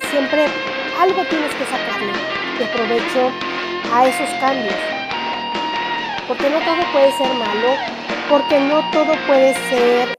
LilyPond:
<<
  \new Staff \with { instrumentName = "Lead electric guitar" } { \time 4/4 \key f \dorian \tempo 4 = 142 ees''8 c''2. r8 | \tuplet 3/2 { ees''8 g'8 f'8 ees''8 g'8 f'8 ees''8 g'8 f'8 } f'4~ | f'4 r8 f''4 ees''4 g''8 | bes''8 bes''2 r4 <g'' c'''>8 |
<f'' bes''>8 bes''2 r4 bes''8 | g''8 bes''8 f''8 c''8 f''8 bes'8 g'8 bes'8 | }
  \new Staff \with { instrumentName = "Overdriven electric guitar" } { \clef bass \time 4/4 \key f \dorian <c, g, c>8 <c, g,>8 <c, g,>8 <c, g, c>8 <c, g,>8 <c, g,>8 <c, g, c>8 <f, c f>8 | <f, c f>8 <f, c>8 <f, c>8 <f, c f>8 <f, c>8 <f, c>8 <f, c f>8 <f, c>8 | <f, c f>8 <f, c>8 <f, c>8 <f, c f>8 <f, c>8 <f, c>8 <f, c f>8 <f, c>8 | <ees, bes, ees>8 <ees, bes,>8 <ees, bes,>8 <ees, bes, ees>8 <ees, bes,>8 <ees, bes,>8 <ees, bes, ees>8 <ees, bes,>8 |
<ees, bes, ees>8 <ees, bes,>8 <ees, bes,>8 <ees, bes, ees>8 <ees, bes,>8 <ees, bes,>8 <ees, bes, ees>8 <ees, bes,>8 | <bes, f bes>8 <bes, f>8 <bes, f>8 <bes, f bes>8 <bes, f>8 <bes, f>8 <bes, f bes>8 <bes, f>8 | }
  \new Staff \with { instrumentName = "Picked electric bass" } { \clef bass \time 4/4 \key f \dorian c,,8 c,,8 c,,8 c,,8 c,,8 c,,8 c,,8 f,,8 | f,,8 f,,8 f,,8 f,,8 f,,8 f,,8 f,,8 f,,8 | f,,8 f,,8 f,,8 f,,8 f,,8 f,,8 f,,8 d,,8 | ees,,8 ees,,8 ees,,8 ees,,8 ees,,8 ees,,8 ees,,8 ees,,8 |
ees,,8 ees,,8 ees,,8 ees,,8 ees,,8 ees,,8 ees,,8 ees,,8 | bes,,8 bes,,8 bes,,8 bes,,8 bes,,8 bes,,8 bes,,8 bes,,8 | }
  \new DrumStaff \with { instrumentName = "Drums" } \drummode { \time 4/4 <cymc bd>8 cymc8 <cymc sn>8 <cymc bd>8 cymc8 <cymc bd>8 <cymc sn>8 <cymc bd>8 | cymc8 cymc8 <cymc sn>8 <cymc bd>8 cymc8 <cymc bd>8 <cymc sn>8 cymc8 | <cymc bd>8 cymc8 <cymc sn>8 <cymc bd>8 cymc8 <cymc bd>8 <cymc sn>8 cymc8 | <cymc bd>8 cymc8 <cymc sn>8 <cymc bd>8 cymc8 <cymc bd>8 <cymc sn>8 cymc8 |
<cymc bd>8 cymc8 <cymc sn>8 <cymc bd>8 cymc8 <cymc bd>8 <cymc sn>8 cymc8 | <cymc bd>8 cymc8 <cymc sn>8 <cymc bd>8 cymc8 <cymc bd>8 <cymc sn>8 cymc8 | }
>>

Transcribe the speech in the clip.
Siempre algo tienes que sacarle de provecho a esos cambios. Porque no todo puede ser malo, porque no todo puede ser